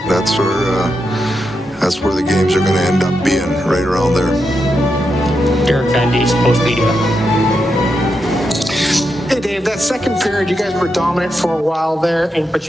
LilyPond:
<<
  \new Staff \with { instrumentName = "Violin section" } { \time 2/4 \key d \major \tempo 4 = 125 a''8 cis'''8 d'''8 g''8 | a''4 r4 | d''8 fis''8 g''8. fis''16~ | fis''8 cis''8 d''8 cis''8 |
b'8 d''8 e''8. d''16~ | d''8 a'8 b'4 | b''8 gis''8 b''8 d'''8 | cis'''8 b''8 a''8 cis'''8 |
b''8 g''8 fis''8 e''8 | d''4 r4 | d'8 fis'8 g'8. fis'16~ | fis'8 cis'8 d'4 | }
  \new Staff \with { instrumentName = "Violin section" } { \time 2/4 \key d \major <a' cis''>4 <g' d''>4 | <fis' d''>4 g'8 fis'8 | d'8 fis'8 g'8. fis'16~ | fis'8 cis'8 d'8 cis'8 |
b8 d'8 e'8. d'16~ | d'8 a8 b4 | b'8 gis'8 b'8 d''8 | cis''8 b'8 a'8 cis''8 |
b'8 g'8 fis'8 e'8 | d'4 r4 | d''8 fis''8 g''8. fis''16~ | fis''8 cis''8 d''4 | }
  \new Staff \with { instrumentName = "Viola section" } { \time 2/4 \key d \major << { e'4 d'4 | d'4 cis'8 r8 | d'8 fis'8 g'8. fis'16~ | fis'8 cis'8 d'8 cis'8 |
d'4 ais4 | b2 | d'2 | e'2 |
d'4 cis'4 | d'4. r8 | d'8 fis'8 g'8. fis'16~ | fis'8 cis'8 d'4 | } \\ { e8 fis8 g4 | a4 a8 r8 | r2 | r2 |
fis2~ | fis2 | e2~ | e2 |
g4 g4 | fis4. r8 | r2 | r2 | } >> }
  \new Staff \with { instrumentName = "Cello section" } { \clef bass \time 2/4 \key d \major a,4 b,4 | a,4. r8 | d,8 fis,8 g,8. fis,16~ | fis,8 cis,8 d,8 cis,8 |
b,4 cis4 | d2 | b,2 | a,2 |
b,4 a,4 | d4. r8 | d,8 fis,8 g,8. fis,16~ | fis,8 cis,8 d,4 | }
  \new Staff \with { instrumentName = "Double bass section" } { \clef bass \time 2/4 \key d \major a,,4 b,,4 | a,,4. r8 | d,8 fis,,8 g,,8. fis,,16~ | fis,,8 cis,8 d,8 cis,8 |
b,,4 cis,4 | d,2 | b,,2 | a,,2 |
b,,4 a,,4 | d,4. r8 | d,8 fis,,8 g,,8. fis,,16~ | fis,,8 cis,8 d,4 | }
>>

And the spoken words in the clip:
That's where uh, that's where the games are going to end up being, right around there. Derek Van Diest, Post Media. Hey, Dave, that second period, you guys were dominant for a while there, and but